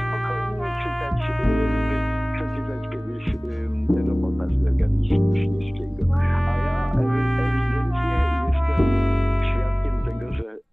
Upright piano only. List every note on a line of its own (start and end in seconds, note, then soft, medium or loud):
0.00 1.42 A#3 soft
0.00 1.43 D#4 soft
0.00 1.45 F4 soft
0.00 1.44 G4 soft
0.00 1.46 A#4 soft
0.00 1.47 D5 medium
0.00 1.47 D#5 soft
1.44 3.28 A3 soft
1.44 3.28 C4 soft
1.44 3.28 D#4 soft
1.44 3.28 G4 soft
1.44 3.29 A4 soft
3.88 5.11 F#3 soft
3.88 5.11 C4 soft
3.88 5.09 D4 soft
3.88 5.12 F4 soft
3.88 5.12 A#4 soft
5.10 8.79 F3 soft
5.10 8.78 G3 soft
5.10 8.77 A#3 soft
5.10 8.78 D4 soft
5.10 6.95 G4 medium
6.94 8.78 C4 soft
6.94 8.79 G4 soft
8.79 10.43 G#3 soft
8.79 10.43 A#3 soft
8.79 10.43 C#4 soft
8.79 10.43 E4 soft
8.79 10.43 F#4 medium